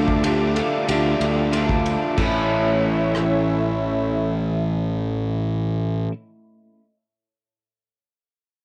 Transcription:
Already playing: fingered electric bass D2, overdriven electric guitar D3 A3 D4 F4, clean electric guitar F3, analog synth pad F4 E5 A5 D6, twelve-string acoustic guitar A4
0.08 kick
0.23 overdriven electric guitar D3 A3 D4 F4, clean electric guitar F3, twelve-string acoustic guitar G4, ride
0.56 overdriven electric guitar A3 D4 F4, twelve-string acoustic guitar A4, ride
0.88 fingered electric bass D2, overdriven electric guitar D3 A3 D4 F4, clean electric guitar F3, twelve-string acoustic guitar G4, ride
1.20 fingered electric bass D2, clean electric guitar A3 D4, ride
1.52 overdriven electric guitar D3 A3 D4 F4, clean electric guitar F3, twelve-string acoustic guitar F4, ride
1.69 kick
1.86 ride
2.14 fingered electric bass A1, analog synth pad A2 A3 E4 C#5 E5, overdriven electric guitar A2 E3, twelve-string acoustic guitar A4, kick, crash
2.18 overdriven electric guitar A3 C#4 E4 A4
3.15 cross-stick

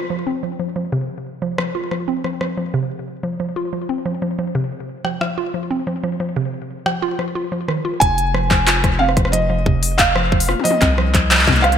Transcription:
0.10 synth arpeggio sound F3
0.27 synth arpeggio sound C4
0.43 synth arpeggio sound F3
0.59 synth arpeggio sound F3
0.76 synth arpeggio sound F3
0.92 synth arpeggio sound C3
1.42 synth arpeggio sound F3
1.58 synth arpeggio sound F3, cross-stick
1.75 synth arpeggio sound F4
1.91 synth arpeggio sound F3, cross-stick
2.08 synth arpeggio sound C4
2.24 synth arpeggio sound F3, cross-stick
2.41 synth arpeggio sound F3, cross-stick
2.57 synth arpeggio sound F3
2.74 synth arpeggio sound C3
3.23 synth arpeggio sound F3
3.40 synth arpeggio sound F3
3.56 synth arpeggio sound F4
3.73 synth arpeggio sound F3
3.89 synth arpeggio sound C4
4.06 synth arpeggio sound F3
4.22 synth arpeggio sound F3
4.39 synth arpeggio sound F3
4.55 synth arpeggio sound C3
5.05 synth arpeggio sound F3, cross-stick
5.21 synth arpeggio sound F3, cross-stick
5.38 synth arpeggio sound F4
5.54 synth arpeggio sound F3
5.71 synth arpeggio sound C4
5.87 synth arpeggio sound F3
6.04 synth arpeggio sound F3
6.20 synth arpeggio sound F3
6.36 synth arpeggio sound C3
6.86 synth arpeggio sound F3, cross-stick
7.02 synth arpeggio sound F4
7.19 synth arpeggio sound F3, cross-stick
7.35 synth arpeggio sound F4
7.52 synth arpeggio sound F3
7.68 synth arpeggio sound D#3, cross-stick
7.85 synth arpeggio sound F4
8.00 analog synth bass F1, felt piano G#5, kick, closed hi-hat
8.18 closed hi-hat
8.34 synth arpeggio sound F3, cross-stick
8.51 synth arpeggio sound F3, kick, clap
8.67 synth arpeggio sound F4, clap, closed hi-hat
8.84 synth arpeggio sound F3, kick, cross-stick, closed hi-hat
8.99 synth arpeggio sound C4, felt piano F5
9.09 cross-stick
9.17 synth arpeggio sound F3, kick, cross-stick, closed hi-hat
9.25 cross-stick
9.32 synth arpeggio sound F3, felt piano D#5, closed hi-hat
9.50 synth arpeggio sound F3
9.66 synth arpeggio sound C3, kick
9.83 open hi-hat
9.98 felt piano F5, kick, clap, closed hi-hat
10.16 synth arpeggio sound F3, cross-stick
10.32 synth arpeggio sound F3, kick
10.40 open hi-hat
10.49 synth arpeggio sound F4, cross-stick, high tom
10.60 high tom
10.64 synth arpeggio sound F3, felt piano D#5, open hi-hat
10.71 high tom
10.82 analog synth bass C2, synth arpeggio sound C4, kick, clap, closed hi-hat
10.98 synth arpeggio sound F3, cross-stick
11.14 synth arpeggio sound F3, kick, clap, closed hi-hat
11.31 synth arpeggio sound F3, clap, closed hi-hat
11.35 clap
11.39 clap
11.43 clap
11.47 synth arpeggio sound C3, kick, clap, closed hi-hat, high tom
11.52 clap
11.56 clap, closed hi-hat
11.60 felt piano F5, clap
11.64 cross-stick, closed hi-hat
11.72 closed hi-hat

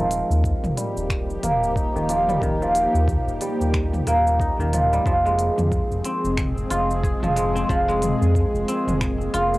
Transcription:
Already playing: analog synth bass D#1, guzheng D#3 F3, synth drone F3 A#3 D#4 G4
0.11 open hi-hat, cabasa
0.30 analog synth bass D#2, cabasa
0.44 kick, cabasa
0.64 analog synth bass D#1, mid tom, cabasa
0.77 guzheng G3, open hi-hat, cabasa
0.96 analog synth bass D#1, cabasa
1.10 finger snap, kick, cabasa
1.30 cabasa
1.43 analog synth bass D#1, guzheng A#3, mid tom, open hi-hat, cabasa
1.63 cabasa
1.76 guzheng D#4, kick, cabasa
1.95 analog synth bass D#1, guzheng D#3, cabasa
2.09 guzheng F3, open hi-hat, cabasa
2.29 guzheng G3, mid tom, cabasa
2.42 analog synth bass D#1, guzheng D#3, kick, cabasa
2.62 guzheng F3, cabasa
2.75 open hi-hat, cabasa
2.94 analog synth bass D#2, cabasa
3.08 kick, mid tom, cabasa
3.27 analog synth bass D#1, cabasa
3.41 guzheng G3, open hi-hat, cabasa
3.60 analog synth bass D#1, cabasa
3.74 finger snap, kick, cabasa
3.93 mid tom, cabasa
4.07 analog synth bass D#1, guzheng A#3, open hi-hat, cabasa
4.27 cabasa
4.40 guzheng D#4, kick, cabasa
4.59 analog synth bass D#1, guzheng D#3, cabasa
4.73 guzheng F3, mid tom, open hi-hat, cabasa
4.93 guzheng G3, cabasa
5.06 analog synth bass F1, guzheng F3, synth drone F3 G#3 C4 G#4, kick, cabasa
5.25 guzheng G#3, cabasa
5.39 open hi-hat, cabasa
5.58 analog synth bass F2, mid tom, cabasa
5.72 kick, cabasa
5.91 analog synth bass F1, cabasa
6.04 guzheng C4, open hi-hat, cabasa
6.24 analog synth bass F1, cabasa
6.37 finger snap, kick, mid tom, cabasa
6.58 cabasa
6.70 analog synth bass F1, guzheng F4, open hi-hat, cabasa
6.91 cabasa
7.03 guzheng G#4, kick, cabasa
7.23 analog synth bass F1, guzheng F3, mid tom, cabasa
7.36 guzheng G#3, open hi-hat, cabasa
7.55 guzheng C4, cabasa
7.69 analog synth bass F1, guzheng F3, synth drone A#3, kick, cabasa
7.88 guzheng G#3, cabasa
8.02 mid tom, open hi-hat, cabasa
8.22 analog synth bass F2, cabasa
8.35 kick, cabasa
8.54 analog synth bass F1, cabasa
8.68 guzheng C4, open hi-hat, cabasa
8.87 analog synth bass F1, mid tom, cabasa
9.01 finger snap, kick, cabasa
9.21 cabasa
9.34 analog synth bass F1, guzheng F4, open hi-hat, cabasa
9.54 cabasa

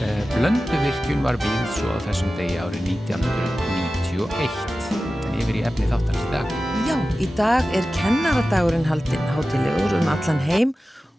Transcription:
Already playing: upright bass C2, hollow-body jazz guitar C3 E3 B3 D4, trombone section D3 B3 D4 E4
0.06 snare
0.18 snare
0.28 upright bass D2, hollow-body jazz guitar C3, trombone section G3 B3 D4, trumpet section B3 E4 G4 D5, kick, hi-hat pedal, ride
0.32 hollow-body jazz guitar E3 B3 D4
0.55 snare, ride
0.65 upright bass C2, hollow-body jazz guitar C3, trombone section B3 E4 G4, trumpet section E4 B4 D5 G5, kick, ride
0.69 hollow-body jazz guitar E3 B3 D4
1.03 upright bass B1, hollow-body jazz guitar C3 E3 B3 D4, kick, hi-hat pedal, ride
1.28 ride
1.38 upright bass A#1, hollow-body jazz guitar A#2 G#3 D4, trombone section D3 G#3 C4 D4 G4 G#4, trumpet section F4 C5 D5 G5, kick, ride
1.42 hollow-body jazz guitar G4
1.63 trombone section G#3 D4 F4, trumpet section D4 G#4 C5 F5, muted upright bass stroke, snare
1.75 upright bass D2, hollow-body jazz guitar A#2 G#3 D4 G4, trumpet section C4 F4 G#4 E5, trombone section E4, kick, hi-hat pedal, ride
1.99 trombone section F3 G#3 D4, trumpet section C4 F4 G#4 D5, ride
2.12 upright bass F2, hollow-body jazz guitar A#2 G#3, kick, ride
2.17 hollow-body jazz guitar D4 G4
2.48 upright bass G2, hollow-body jazz guitar A#2 G#3 D4, kick, hi-hat pedal, ride
2.53 hollow-body jazz guitar G4
2.73 snare, ride
2.85 upright bass A2, trombone section E3 G3 A3, hollow-body jazz guitar A3 C4 G4, kick, ride
2.89 hollow-body jazz guitar B4
3.10 snare
3.20 upright bass B2, trombone section G3 A3 E4, hollow-body jazz guitar A3 C4 G4, trumpet section G4 B4 C5 E5, kick, hi-hat pedal, ride
3.24 hollow-body jazz guitar B4
3.46 snare, ride
3.57 upright bass E2, trombone section C3 E3 A3, hollow-body jazz guitar A3 C4 G4, trumpet section G4 C5 E5 A5, kick, ride
3.62 hollow-body jazz guitar B4
3.82 muted upright bass stroke
3.93 upright bass F2, hollow-body jazz guitar A3 C4 G4 B4, kick, hi-hat pedal, ride
4.19 snare, ride
4.28 upright bass G2, trombone section D3 F3 A3 A#3, hollow-body jazz guitar G3, trumpet section F4 A#4 D5 A5, kick, ride
4.32 hollow-body jazz guitar A#3 F4 A4
4.52 trombone section A#3 D4 G4, trumpet section F4 A#4 D5 G5
4.65 upright bass D2, hollow-body jazz guitar G3 A#3 F4 A4, trombone section A#3 D4 F4, trumpet section D4 A4 A#4 F5, kick, hi-hat pedal, ride
4.89 trombone section G3 A#3 E4, trumpet section C#4 G4 A#4 E5, snare, ride
5.03 upright bass C2, hollow-body jazz guitar C3 E3 A#3 C#4, trombone section C3 C#3 E4
5.40 upright bass A#1, hollow-body jazz guitar C3 E3 A#3 C#4, kick, hi-hat pedal, ride
5.65 ride
5.76 upright bass A1, trombone section E3 A3 G4 B4, hollow-body jazz guitar F3 B3 E4 A4, kick, ride
6.13 upright bass G1, hollow-body jazz guitar F3 B3 E4 A4, trombone section A3 C4 F4, trumpet section C4 G4 A4 F5, kick, hi-hat pedal, ride
6.45 trombone section E3 B3, trumpet section A5
6.49 upright bass B1, hollow-body jazz guitar F3 B3 E4 A4, trombone section C4, trumpet section A4 E5 G5 B5, kick, ride
6.73 snare
6.86 upright bass C2, hollow-body jazz guitar F3 B3 E4 A4, kick, hi-hat pedal, ride
7.10 kick, ride
7.22 upright bass D2, hollow-body jazz guitar D3 F3 C4 E4, trombone section D3 C4 D4 F4, kick, ride
7.58 upright bass E2, trombone section C3 A3 F4, hollow-body jazz guitar D3 F3 C4 E4, trumpet section F4 C5 E5 A5, kick, hi-hat pedal, ride
7.83 ride
7.93 hollow-body jazz guitar G2 F3, upright bass G2, trombone section F3 A3 B3 D4 F4, trumpet section B4 F5 A5 D6, kick, ride
7.97 hollow-body jazz guitar B3 E4
8.09 snare
8.21 snare
8.32 hollow-body jazz guitar G2 F3 B3 E4, upright bass A2, kick, hi-hat pedal, ride
8.56 kick, ride
8.68 upright bass C3, hollow-body jazz guitar C3 E3 B3, trombone section D3 D4 E4, kick, ride
8.72 hollow-body jazz guitar D4
9.05 upright bass B2, hollow-body jazz guitar C3 E3 B3 D4, trombone section G3 B3 D4, trumpet section B3 E4 G4 D5, kick, hi-hat pedal, ride
9.38 upright bass A2, hollow-body jazz guitar C3, trumpet section F#5, kick
9.42 hollow-body jazz guitar E3 B3 D4, trombone section B3 E4 G4, trumpet section E4 B4 D5 G5, ride
9.65 muted upright bass stroke
9.78 upright bass G2, hollow-body jazz guitar C3 E3 B3 D4, kick, hi-hat pedal, ride
10.01 trombone section A3 C4 F#4, trumpet section E4 A4 C5 F#5, snare, ride
10.12 upright bass F#2, hollow-body jazz guitar F#2 E3, trombone section E3 A3 F#4
10.17 hollow-body jazz guitar A3 C4
10.50 upright bass D2, hollow-body jazz guitar F#2 E3 A3 C4, trombone section C3 E3 A3, trumpet section F#4 C5 E5 A5, kick, hi-hat pedal, ride

